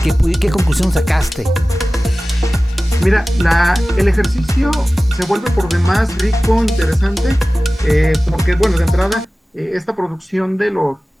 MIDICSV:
0, 0, Header, 1, 5, 480
1, 0, Start_track
1, 0, Tempo, 487805
1, 96, Time_signature, 4, 2, 24, 8
1, 9098, End_track
2, 0, Start_track
2, 0, Title_t, "Flute"
2, 0, Program_c, 0, 73
2, 3697, Note_on_c, 0, 70, 89
2, 4069, Note_off_c, 0, 70, 0
2, 9098, End_track
3, 0, Start_track
3, 0, Title_t, "Synth arpeggio sound"
3, 0, Program_c, 1, 84
3, 97, Note_on_c, 1, 58, 86
3, 149, Note_off_c, 1, 58, 0
3, 469, Note_on_c, 1, 60, 74
3, 511, Note_off_c, 1, 60, 0
3, 948, Note_on_c, 1, 58, 82
3, 991, Note_off_c, 1, 58, 0
3, 1428, Note_on_c, 1, 60, 97
3, 1493, Note_off_c, 1, 60, 0
3, 1669, Note_on_c, 1, 58, 102
3, 1711, Note_off_c, 1, 58, 0
3, 1776, Note_on_c, 1, 58, 75
3, 1808, Note_off_c, 1, 58, 0
3, 2015, Note_on_c, 1, 58, 90
3, 2068, Note_off_c, 1, 58, 0
3, 2388, Note_on_c, 1, 58, 73
3, 2431, Note_off_c, 1, 58, 0
3, 2868, Note_on_c, 1, 58, 78
3, 2911, Note_off_c, 1, 58, 0
3, 3216, Note_on_c, 1, 58, 80
3, 3269, Note_off_c, 1, 58, 0
3, 3696, Note_on_c, 1, 58, 76
3, 3749, Note_off_c, 1, 58, 0
3, 4070, Note_on_c, 1, 58, 80
3, 4112, Note_off_c, 1, 58, 0
3, 4548, Note_on_c, 1, 58, 79
3, 4591, Note_off_c, 1, 58, 0
3, 4896, Note_on_c, 1, 58, 80
3, 4949, Note_off_c, 1, 58, 0
3, 5377, Note_on_c, 1, 58, 83
3, 5429, Note_off_c, 1, 58, 0
3, 5749, Note_on_c, 1, 58, 77
3, 5791, Note_off_c, 1, 58, 0
3, 6228, Note_on_c, 1, 58, 77
3, 6271, Note_off_c, 1, 58, 0
3, 6576, Note_on_c, 1, 58, 81
3, 6629, Note_off_c, 1, 58, 0
3, 7056, Note_on_c, 1, 58, 76
3, 7109, Note_off_c, 1, 58, 0
3, 7428, Note_on_c, 1, 58, 76
3, 7471, Note_off_c, 1, 58, 0
3, 7908, Note_on_c, 1, 58, 79
3, 7951, Note_off_c, 1, 58, 0
3, 8256, Note_on_c, 1, 58, 83
3, 8309, Note_off_c, 1, 58, 0
3, 8736, Note_on_c, 1, 58, 84
3, 8789, Note_off_c, 1, 58, 0
3, 8977, Note_on_c, 1, 58, 103
3, 9029, Note_off_c, 1, 58, 0
3, 9098, End_track
4, 0, Start_track
4, 0, Title_t, "Sub bass"
4, 0, Program_c, 2, 38
4, 0, Note_on_c, 2, 34, 96
4, 534, Note_off_c, 2, 34, 0
4, 708, Note_on_c, 2, 34, 91
4, 948, Note_on_c, 2, 39, 84
4, 963, Note_off_c, 2, 34, 0
4, 1030, Note_off_c, 2, 39, 0
4, 1429, Note_on_c, 2, 41, 87
4, 1734, Note_off_c, 2, 41, 0
4, 1777, Note_on_c, 2, 32, 102
4, 1877, Note_off_c, 2, 32, 0
4, 1908, Note_on_c, 2, 34, 92
4, 1990, Note_off_c, 2, 34, 0
4, 2016, Note_on_c, 2, 34, 100
4, 2577, Note_off_c, 2, 34, 0
4, 2629, Note_on_c, 2, 34, 87
4, 2870, Note_on_c, 2, 39, 83
4, 2884, Note_off_c, 2, 34, 0
4, 2951, Note_off_c, 2, 39, 0
4, 3218, Note_on_c, 2, 34, 104
4, 3778, Note_off_c, 2, 34, 0
4, 3829, Note_on_c, 2, 34, 99
4, 4375, Note_off_c, 2, 34, 0
4, 4550, Note_on_c, 2, 34, 91
4, 4790, Note_on_c, 2, 39, 81
4, 4804, Note_off_c, 2, 34, 0
4, 4871, Note_off_c, 2, 39, 0
4, 5616, Note_on_c, 2, 41, 88
4, 5804, Note_off_c, 2, 41, 0
4, 5856, Note_on_c, 2, 34, 103
4, 6417, Note_off_c, 2, 34, 0
4, 6468, Note_on_c, 2, 34, 90
4, 6707, Note_on_c, 2, 39, 81
4, 6722, Note_off_c, 2, 34, 0
4, 6789, Note_off_c, 2, 39, 0
4, 7054, Note_on_c, 2, 34, 106
4, 7616, Note_off_c, 2, 34, 0
4, 7667, Note_on_c, 2, 34, 96
4, 8214, Note_off_c, 2, 34, 0
4, 8387, Note_on_c, 2, 34, 90
4, 8628, Note_on_c, 2, 39, 89
4, 8643, Note_off_c, 2, 34, 0
4, 8710, Note_off_c, 2, 39, 0
4, 9098, End_track
5, 0, Start_track
5, 0, Title_t, "Drums"
5, 92, Note_on_c, 9, 54, 78
5, 95, Note_on_c, 9, 82, 65
5, 96, Note_on_c, 9, 36, 110
5, 96, Note_on_c, 9, 61, 42
5, 96, Note_on_c, 9, 76, 42
5, 190, Note_off_c, 9, 54, 0
5, 193, Note_off_c, 9, 82, 0
5, 194, Note_off_c, 9, 36, 0
5, 195, Note_off_c, 9, 61, 0
5, 195, Note_off_c, 9, 76, 0
5, 228, Note_on_c, 9, 82, 32
5, 327, Note_off_c, 9, 82, 0
5, 334, Note_on_c, 9, 54, 67
5, 335, Note_on_c, 9, 42, 94
5, 336, Note_on_c, 9, 36, 58
5, 336, Note_on_c, 9, 76, 43
5, 432, Note_off_c, 9, 54, 0
5, 433, Note_off_c, 9, 42, 0
5, 434, Note_off_c, 9, 36, 0
5, 434, Note_off_c, 9, 76, 0
5, 467, Note_on_c, 9, 47, 80
5, 467, Note_on_c, 9, 61, 44
5, 468, Note_on_c, 9, 82, 31
5, 566, Note_off_c, 9, 47, 0
5, 566, Note_off_c, 9, 61, 0
5, 567, Note_off_c, 9, 82, 0
5, 571, Note_on_c, 9, 54, 90
5, 575, Note_on_c, 9, 38, 107
5, 575, Note_on_c, 9, 82, 65
5, 576, Note_on_c, 9, 36, 116
5, 669, Note_off_c, 9, 54, 0
5, 674, Note_off_c, 9, 36, 0
5, 674, Note_off_c, 9, 38, 0
5, 674, Note_off_c, 9, 82, 0
5, 708, Note_on_c, 9, 82, 31
5, 709, Note_on_c, 9, 76, 76
5, 806, Note_off_c, 9, 82, 0
5, 807, Note_off_c, 9, 76, 0
5, 816, Note_on_c, 9, 42, 90
5, 816, Note_on_c, 9, 61, 46
5, 821, Note_on_c, 9, 54, 75
5, 915, Note_off_c, 9, 42, 0
5, 915, Note_off_c, 9, 61, 0
5, 920, Note_off_c, 9, 54, 0
5, 949, Note_on_c, 9, 82, 44
5, 950, Note_on_c, 9, 76, 41
5, 1047, Note_off_c, 9, 82, 0
5, 1048, Note_off_c, 9, 76, 0
5, 1056, Note_on_c, 9, 36, 120
5, 1057, Note_on_c, 9, 82, 68
5, 1058, Note_on_c, 9, 54, 95
5, 1154, Note_off_c, 9, 36, 0
5, 1155, Note_off_c, 9, 82, 0
5, 1156, Note_off_c, 9, 54, 0
5, 1188, Note_on_c, 9, 38, 48
5, 1189, Note_on_c, 9, 61, 43
5, 1189, Note_on_c, 9, 76, 41
5, 1190, Note_on_c, 9, 82, 31
5, 1286, Note_off_c, 9, 38, 0
5, 1288, Note_off_c, 9, 61, 0
5, 1288, Note_off_c, 9, 76, 0
5, 1288, Note_off_c, 9, 82, 0
5, 1297, Note_on_c, 9, 42, 91
5, 1303, Note_on_c, 9, 54, 69
5, 1396, Note_off_c, 9, 42, 0
5, 1401, Note_off_c, 9, 54, 0
5, 1430, Note_on_c, 9, 82, 32
5, 1528, Note_off_c, 9, 82, 0
5, 1536, Note_on_c, 9, 36, 120
5, 1537, Note_on_c, 9, 37, 103
5, 1537, Note_on_c, 9, 38, 39
5, 1537, Note_on_c, 9, 47, 97
5, 1537, Note_on_c, 9, 61, 47
5, 1537, Note_on_c, 9, 76, 81
5, 1537, Note_on_c, 9, 82, 65
5, 1541, Note_on_c, 9, 54, 64
5, 1635, Note_off_c, 9, 36, 0
5, 1635, Note_off_c, 9, 37, 0
5, 1635, Note_off_c, 9, 38, 0
5, 1635, Note_off_c, 9, 47, 0
5, 1635, Note_off_c, 9, 61, 0
5, 1635, Note_off_c, 9, 76, 0
5, 1635, Note_off_c, 9, 82, 0
5, 1639, Note_off_c, 9, 54, 0
5, 1669, Note_on_c, 9, 82, 46
5, 1675, Note_on_c, 9, 38, 53
5, 1768, Note_off_c, 9, 82, 0
5, 1774, Note_off_c, 9, 38, 0
5, 1774, Note_on_c, 9, 38, 110
5, 1777, Note_on_c, 9, 37, 66
5, 1777, Note_on_c, 9, 42, 96
5, 1777, Note_on_c, 9, 76, 43
5, 1786, Note_on_c, 9, 54, 77
5, 1872, Note_off_c, 9, 38, 0
5, 1875, Note_off_c, 9, 37, 0
5, 1875, Note_off_c, 9, 42, 0
5, 1875, Note_off_c, 9, 76, 0
5, 1884, Note_off_c, 9, 54, 0
5, 1905, Note_on_c, 9, 38, 110
5, 1908, Note_on_c, 9, 54, 82
5, 1909, Note_on_c, 9, 61, 43
5, 1910, Note_on_c, 9, 37, 72
5, 1910, Note_on_c, 9, 82, 32
5, 2003, Note_off_c, 9, 38, 0
5, 2006, Note_off_c, 9, 54, 0
5, 2008, Note_off_c, 9, 61, 0
5, 2009, Note_off_c, 9, 37, 0
5, 2009, Note_off_c, 9, 82, 0
5, 2016, Note_on_c, 9, 36, 115
5, 2016, Note_on_c, 9, 61, 46
5, 2017, Note_on_c, 9, 49, 76
5, 2017, Note_on_c, 9, 54, 87
5, 2017, Note_on_c, 9, 82, 67
5, 2115, Note_off_c, 9, 36, 0
5, 2115, Note_off_c, 9, 61, 0
5, 2116, Note_off_c, 9, 49, 0
5, 2116, Note_off_c, 9, 54, 0
5, 2116, Note_off_c, 9, 82, 0
5, 2149, Note_on_c, 9, 76, 42
5, 2150, Note_on_c, 9, 38, 45
5, 2150, Note_on_c, 9, 82, 31
5, 2247, Note_off_c, 9, 76, 0
5, 2248, Note_off_c, 9, 38, 0
5, 2248, Note_off_c, 9, 82, 0
5, 2258, Note_on_c, 9, 42, 95
5, 2258, Note_on_c, 9, 51, 88
5, 2259, Note_on_c, 9, 54, 71
5, 2261, Note_on_c, 9, 38, 44
5, 2356, Note_off_c, 9, 42, 0
5, 2356, Note_off_c, 9, 51, 0
5, 2357, Note_off_c, 9, 54, 0
5, 2359, Note_off_c, 9, 38, 0
5, 2389, Note_on_c, 9, 61, 46
5, 2392, Note_on_c, 9, 38, 57
5, 2487, Note_off_c, 9, 61, 0
5, 2490, Note_off_c, 9, 38, 0
5, 2490, Note_on_c, 9, 54, 97
5, 2496, Note_on_c, 9, 36, 127
5, 2497, Note_on_c, 9, 76, 87
5, 2497, Note_on_c, 9, 82, 63
5, 2502, Note_on_c, 9, 38, 108
5, 2589, Note_off_c, 9, 54, 0
5, 2595, Note_off_c, 9, 36, 0
5, 2595, Note_off_c, 9, 76, 0
5, 2596, Note_off_c, 9, 82, 0
5, 2600, Note_off_c, 9, 38, 0
5, 2634, Note_on_c, 9, 42, 44
5, 2733, Note_off_c, 9, 42, 0
5, 2737, Note_on_c, 9, 42, 95
5, 2737, Note_on_c, 9, 46, 91
5, 2737, Note_on_c, 9, 51, 84
5, 2737, Note_on_c, 9, 61, 46
5, 2737, Note_on_c, 9, 76, 41
5, 2835, Note_off_c, 9, 42, 0
5, 2835, Note_off_c, 9, 46, 0
5, 2835, Note_off_c, 9, 51, 0
5, 2835, Note_off_c, 9, 61, 0
5, 2835, Note_off_c, 9, 76, 0
5, 2869, Note_on_c, 9, 82, 43
5, 2871, Note_on_c, 9, 38, 51
5, 2968, Note_off_c, 9, 82, 0
5, 2970, Note_off_c, 9, 38, 0
5, 2970, Note_on_c, 9, 54, 86
5, 2976, Note_on_c, 9, 36, 127
5, 2977, Note_on_c, 9, 76, 41
5, 2977, Note_on_c, 9, 82, 66
5, 3068, Note_off_c, 9, 54, 0
5, 3075, Note_off_c, 9, 36, 0
5, 3075, Note_off_c, 9, 76, 0
5, 3076, Note_off_c, 9, 82, 0
5, 3110, Note_on_c, 9, 61, 46
5, 3208, Note_off_c, 9, 61, 0
5, 3215, Note_on_c, 9, 54, 62
5, 3217, Note_on_c, 9, 42, 96
5, 3217, Note_on_c, 9, 51, 90
5, 3314, Note_off_c, 9, 54, 0
5, 3315, Note_off_c, 9, 42, 0
5, 3315, Note_off_c, 9, 51, 0
5, 3349, Note_on_c, 9, 36, 61
5, 3349, Note_on_c, 9, 76, 83
5, 3350, Note_on_c, 9, 82, 31
5, 3354, Note_on_c, 9, 38, 42
5, 3447, Note_off_c, 9, 36, 0
5, 3447, Note_off_c, 9, 76, 0
5, 3448, Note_off_c, 9, 82, 0
5, 3452, Note_on_c, 9, 54, 82
5, 3453, Note_off_c, 9, 38, 0
5, 3456, Note_on_c, 9, 36, 121
5, 3456, Note_on_c, 9, 37, 107
5, 3456, Note_on_c, 9, 82, 66
5, 3457, Note_on_c, 9, 61, 47
5, 3458, Note_on_c, 9, 38, 114
5, 3550, Note_off_c, 9, 54, 0
5, 3554, Note_off_c, 9, 37, 0
5, 3554, Note_off_c, 9, 82, 0
5, 3555, Note_off_c, 9, 36, 0
5, 3556, Note_off_c, 9, 38, 0
5, 3556, Note_off_c, 9, 61, 0
5, 3589, Note_on_c, 9, 76, 42
5, 3589, Note_on_c, 9, 82, 45
5, 3687, Note_off_c, 9, 76, 0
5, 3687, Note_off_c, 9, 82, 0
5, 3697, Note_on_c, 9, 42, 102
5, 3697, Note_on_c, 9, 51, 90
5, 3699, Note_on_c, 9, 54, 69
5, 3795, Note_off_c, 9, 42, 0
5, 3795, Note_off_c, 9, 51, 0
5, 3797, Note_off_c, 9, 54, 0
5, 3827, Note_on_c, 9, 38, 54
5, 3829, Note_on_c, 9, 61, 46
5, 3829, Note_on_c, 9, 76, 44
5, 3925, Note_off_c, 9, 38, 0
5, 3927, Note_off_c, 9, 61, 0
5, 3927, Note_off_c, 9, 76, 0
5, 3936, Note_on_c, 9, 82, 63
5, 3937, Note_on_c, 9, 36, 120
5, 3941, Note_on_c, 9, 54, 77
5, 4035, Note_off_c, 9, 36, 0
5, 4035, Note_off_c, 9, 82, 0
5, 4039, Note_off_c, 9, 54, 0
5, 4068, Note_on_c, 9, 82, 30
5, 4167, Note_off_c, 9, 82, 0
5, 4176, Note_on_c, 9, 42, 99
5, 4176, Note_on_c, 9, 51, 84
5, 4177, Note_on_c, 9, 36, 64
5, 4178, Note_on_c, 9, 61, 49
5, 4178, Note_on_c, 9, 76, 81
5, 4181, Note_on_c, 9, 54, 74
5, 4275, Note_off_c, 9, 36, 0
5, 4275, Note_off_c, 9, 42, 0
5, 4275, Note_off_c, 9, 51, 0
5, 4276, Note_off_c, 9, 61, 0
5, 4276, Note_off_c, 9, 76, 0
5, 4280, Note_off_c, 9, 54, 0
5, 4310, Note_on_c, 9, 47, 87
5, 4409, Note_off_c, 9, 47, 0
5, 4416, Note_on_c, 9, 82, 62
5, 4417, Note_on_c, 9, 36, 127
5, 4417, Note_on_c, 9, 54, 95
5, 4417, Note_on_c, 9, 76, 40
5, 4418, Note_on_c, 9, 38, 113
5, 4514, Note_off_c, 9, 82, 0
5, 4515, Note_off_c, 9, 36, 0
5, 4515, Note_off_c, 9, 54, 0
5, 4515, Note_off_c, 9, 76, 0
5, 4517, Note_off_c, 9, 38, 0
5, 4549, Note_on_c, 9, 61, 44
5, 4648, Note_off_c, 9, 61, 0
5, 4655, Note_on_c, 9, 42, 99
5, 4655, Note_on_c, 9, 51, 84
5, 4657, Note_on_c, 9, 54, 66
5, 4658, Note_on_c, 9, 76, 41
5, 4754, Note_off_c, 9, 42, 0
5, 4754, Note_off_c, 9, 51, 0
5, 4755, Note_off_c, 9, 54, 0
5, 4756, Note_off_c, 9, 76, 0
5, 4788, Note_on_c, 9, 82, 40
5, 4887, Note_off_c, 9, 82, 0
5, 4897, Note_on_c, 9, 36, 127
5, 4897, Note_on_c, 9, 51, 47
5, 4897, Note_on_c, 9, 82, 66
5, 4898, Note_on_c, 9, 61, 45
5, 4901, Note_on_c, 9, 54, 95
5, 4995, Note_off_c, 9, 36, 0
5, 4995, Note_off_c, 9, 51, 0
5, 4995, Note_off_c, 9, 82, 0
5, 4996, Note_off_c, 9, 61, 0
5, 4999, Note_off_c, 9, 54, 0
5, 5028, Note_on_c, 9, 82, 29
5, 5029, Note_on_c, 9, 76, 78
5, 5031, Note_on_c, 9, 38, 45
5, 5127, Note_off_c, 9, 76, 0
5, 5127, Note_off_c, 9, 82, 0
5, 5130, Note_off_c, 9, 38, 0
5, 5136, Note_on_c, 9, 42, 98
5, 5136, Note_on_c, 9, 51, 86
5, 5140, Note_on_c, 9, 54, 72
5, 5235, Note_off_c, 9, 42, 0
5, 5235, Note_off_c, 9, 51, 0
5, 5238, Note_off_c, 9, 54, 0
5, 5268, Note_on_c, 9, 82, 30
5, 5269, Note_on_c, 9, 61, 48
5, 5269, Note_on_c, 9, 76, 42
5, 5366, Note_off_c, 9, 82, 0
5, 5368, Note_off_c, 9, 61, 0
5, 5368, Note_off_c, 9, 76, 0
5, 5375, Note_on_c, 9, 54, 83
5, 5376, Note_on_c, 9, 36, 120
5, 5376, Note_on_c, 9, 37, 106
5, 5376, Note_on_c, 9, 47, 100
5, 5376, Note_on_c, 9, 82, 63
5, 5379, Note_on_c, 9, 38, 109
5, 5473, Note_off_c, 9, 54, 0
5, 5474, Note_off_c, 9, 36, 0
5, 5474, Note_off_c, 9, 37, 0
5, 5474, Note_off_c, 9, 82, 0
5, 5475, Note_off_c, 9, 47, 0
5, 5478, Note_off_c, 9, 38, 0
5, 5509, Note_on_c, 9, 82, 42
5, 5510, Note_on_c, 9, 76, 40
5, 5608, Note_off_c, 9, 76, 0
5, 5608, Note_off_c, 9, 82, 0
5, 5616, Note_on_c, 9, 42, 102
5, 5616, Note_on_c, 9, 51, 92
5, 5617, Note_on_c, 9, 61, 46
5, 5619, Note_on_c, 9, 54, 70
5, 5714, Note_off_c, 9, 42, 0
5, 5714, Note_off_c, 9, 51, 0
5, 5715, Note_off_c, 9, 61, 0
5, 5718, Note_off_c, 9, 54, 0
5, 5755, Note_on_c, 9, 38, 48
5, 5854, Note_off_c, 9, 38, 0
5, 5854, Note_on_c, 9, 54, 84
5, 5855, Note_on_c, 9, 82, 61
5, 5856, Note_on_c, 9, 36, 122
5, 5857, Note_on_c, 9, 76, 78
5, 5953, Note_off_c, 9, 54, 0
5, 5954, Note_off_c, 9, 36, 0
5, 5954, Note_off_c, 9, 82, 0
5, 5955, Note_off_c, 9, 76, 0
5, 5988, Note_on_c, 9, 82, 28
5, 5990, Note_on_c, 9, 61, 49
5, 5994, Note_on_c, 9, 38, 43
5, 6086, Note_off_c, 9, 82, 0
5, 6088, Note_off_c, 9, 61, 0
5, 6092, Note_off_c, 9, 38, 0
5, 6096, Note_on_c, 9, 42, 97
5, 6096, Note_on_c, 9, 51, 84
5, 6096, Note_on_c, 9, 54, 79
5, 6097, Note_on_c, 9, 76, 41
5, 6098, Note_on_c, 9, 38, 43
5, 6194, Note_off_c, 9, 42, 0
5, 6194, Note_off_c, 9, 51, 0
5, 6195, Note_off_c, 9, 54, 0
5, 6196, Note_off_c, 9, 76, 0
5, 6197, Note_off_c, 9, 38, 0
5, 6228, Note_on_c, 9, 38, 54
5, 6326, Note_off_c, 9, 38, 0
5, 6332, Note_on_c, 9, 54, 99
5, 6336, Note_on_c, 9, 36, 127
5, 6336, Note_on_c, 9, 82, 61
5, 6337, Note_on_c, 9, 61, 47
5, 6337, Note_on_c, 9, 76, 39
5, 6338, Note_on_c, 9, 38, 109
5, 6430, Note_off_c, 9, 54, 0
5, 6434, Note_off_c, 9, 36, 0
5, 6434, Note_off_c, 9, 82, 0
5, 6435, Note_off_c, 9, 61, 0
5, 6435, Note_off_c, 9, 76, 0
5, 6436, Note_off_c, 9, 38, 0
5, 6468, Note_on_c, 9, 42, 43
5, 6566, Note_off_c, 9, 42, 0
5, 6575, Note_on_c, 9, 42, 101
5, 6575, Note_on_c, 9, 51, 83
5, 6581, Note_on_c, 9, 46, 87
5, 6674, Note_off_c, 9, 42, 0
5, 6674, Note_off_c, 9, 51, 0
5, 6679, Note_off_c, 9, 46, 0
5, 6707, Note_on_c, 9, 82, 39
5, 6709, Note_on_c, 9, 61, 49
5, 6709, Note_on_c, 9, 76, 77
5, 6715, Note_on_c, 9, 38, 47
5, 6805, Note_off_c, 9, 82, 0
5, 6807, Note_off_c, 9, 61, 0
5, 6807, Note_off_c, 9, 76, 0
5, 6813, Note_off_c, 9, 38, 0
5, 6813, Note_on_c, 9, 54, 83
5, 6815, Note_on_c, 9, 82, 61
5, 6816, Note_on_c, 9, 36, 127
5, 6911, Note_off_c, 9, 54, 0
5, 6913, Note_off_c, 9, 82, 0
5, 6914, Note_off_c, 9, 36, 0
5, 6948, Note_on_c, 9, 76, 40
5, 7047, Note_off_c, 9, 76, 0
5, 7055, Note_on_c, 9, 42, 100
5, 7055, Note_on_c, 9, 51, 84
5, 7055, Note_on_c, 9, 61, 49
5, 7056, Note_on_c, 9, 54, 66
5, 7153, Note_off_c, 9, 42, 0
5, 7153, Note_off_c, 9, 51, 0
5, 7154, Note_off_c, 9, 54, 0
5, 7154, Note_off_c, 9, 61, 0
5, 7184, Note_on_c, 9, 38, 43
5, 7186, Note_on_c, 9, 82, 29
5, 7187, Note_on_c, 9, 76, 39
5, 7188, Note_on_c, 9, 36, 69
5, 7282, Note_off_c, 9, 38, 0
5, 7285, Note_off_c, 9, 76, 0
5, 7285, Note_off_c, 9, 82, 0
5, 7286, Note_off_c, 9, 36, 0
5, 7290, Note_on_c, 9, 54, 90
5, 7295, Note_on_c, 9, 37, 108
5, 7295, Note_on_c, 9, 82, 62
5, 7296, Note_on_c, 9, 36, 126
5, 7296, Note_on_c, 9, 38, 121
5, 7389, Note_off_c, 9, 54, 0
5, 7393, Note_off_c, 9, 37, 0
5, 7393, Note_off_c, 9, 82, 0
5, 7394, Note_off_c, 9, 36, 0
5, 7394, Note_off_c, 9, 38, 0
5, 7427, Note_on_c, 9, 61, 48
5, 7427, Note_on_c, 9, 82, 43
5, 7525, Note_off_c, 9, 61, 0
5, 7526, Note_off_c, 9, 82, 0
5, 7534, Note_on_c, 9, 54, 76
5, 7534, Note_on_c, 9, 76, 80
5, 7535, Note_on_c, 9, 42, 106
5, 7535, Note_on_c, 9, 51, 92
5, 7633, Note_off_c, 9, 42, 0
5, 7633, Note_off_c, 9, 51, 0
5, 7633, Note_off_c, 9, 54, 0
5, 7633, Note_off_c, 9, 76, 0
5, 7662, Note_on_c, 9, 38, 51
5, 7760, Note_off_c, 9, 38, 0
5, 7775, Note_on_c, 9, 61, 47
5, 7775, Note_on_c, 9, 76, 38
5, 7776, Note_on_c, 9, 36, 117
5, 7776, Note_on_c, 9, 82, 63
5, 7779, Note_on_c, 9, 54, 86
5, 7873, Note_off_c, 9, 61, 0
5, 7873, Note_off_c, 9, 76, 0
5, 7874, Note_off_c, 9, 36, 0
5, 7874, Note_off_c, 9, 82, 0
5, 7877, Note_off_c, 9, 54, 0
5, 7908, Note_on_c, 9, 82, 29
5, 8006, Note_off_c, 9, 82, 0
5, 8016, Note_on_c, 9, 36, 62
5, 8016, Note_on_c, 9, 42, 102
5, 8016, Note_on_c, 9, 51, 84
5, 8016, Note_on_c, 9, 76, 39
5, 8023, Note_on_c, 9, 54, 76
5, 8114, Note_off_c, 9, 36, 0
5, 8114, Note_off_c, 9, 42, 0
5, 8114, Note_off_c, 9, 51, 0
5, 8114, Note_off_c, 9, 76, 0
5, 8121, Note_off_c, 9, 54, 0
5, 8149, Note_on_c, 9, 47, 80
5, 8149, Note_on_c, 9, 61, 48
5, 8248, Note_off_c, 9, 47, 0
5, 8248, Note_off_c, 9, 61, 0
5, 8255, Note_on_c, 9, 38, 124
5, 8255, Note_on_c, 9, 54, 88
5, 8256, Note_on_c, 9, 36, 127
5, 8256, Note_on_c, 9, 82, 61
5, 8353, Note_off_c, 9, 38, 0
5, 8354, Note_off_c, 9, 54, 0
5, 8354, Note_off_c, 9, 82, 0
5, 8355, Note_off_c, 9, 36, 0
5, 8389, Note_on_c, 9, 76, 71
5, 8487, Note_off_c, 9, 76, 0
5, 8491, Note_on_c, 9, 54, 75
5, 8495, Note_on_c, 9, 42, 98
5, 8495, Note_on_c, 9, 51, 82
5, 8497, Note_on_c, 9, 61, 48
5, 8589, Note_off_c, 9, 54, 0
5, 8594, Note_off_c, 9, 42, 0
5, 8594, Note_off_c, 9, 51, 0
5, 8595, Note_off_c, 9, 61, 0
5, 8628, Note_on_c, 9, 82, 39
5, 8629, Note_on_c, 9, 76, 38
5, 8726, Note_off_c, 9, 82, 0
5, 8728, Note_off_c, 9, 76, 0
5, 8736, Note_on_c, 9, 36, 127
5, 8736, Note_on_c, 9, 51, 49
5, 8736, Note_on_c, 9, 82, 59
5, 8738, Note_on_c, 9, 54, 91
5, 8834, Note_off_c, 9, 51, 0
5, 8834, Note_off_c, 9, 82, 0
5, 8835, Note_off_c, 9, 36, 0
5, 8837, Note_off_c, 9, 54, 0
5, 8864, Note_on_c, 9, 38, 45
5, 8868, Note_on_c, 9, 61, 45
5, 8868, Note_on_c, 9, 76, 39
5, 8868, Note_on_c, 9, 82, 28
5, 8962, Note_off_c, 9, 38, 0
5, 8966, Note_off_c, 9, 82, 0
5, 8967, Note_off_c, 9, 61, 0
5, 8967, Note_off_c, 9, 76, 0
5, 8975, Note_on_c, 9, 42, 104
5, 8975, Note_on_c, 9, 51, 86
5, 8977, Note_on_c, 9, 54, 66
5, 9074, Note_off_c, 9, 42, 0
5, 9074, Note_off_c, 9, 51, 0
5, 9076, Note_off_c, 9, 54, 0
5, 9098, End_track
0, 0, End_of_file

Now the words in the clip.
¿Qué, ¿Qué conclusión sacaste? Mira, la, el ejercicio se vuelve por demás rico, interesante, eh, porque, bueno, de entrada, esta producción de los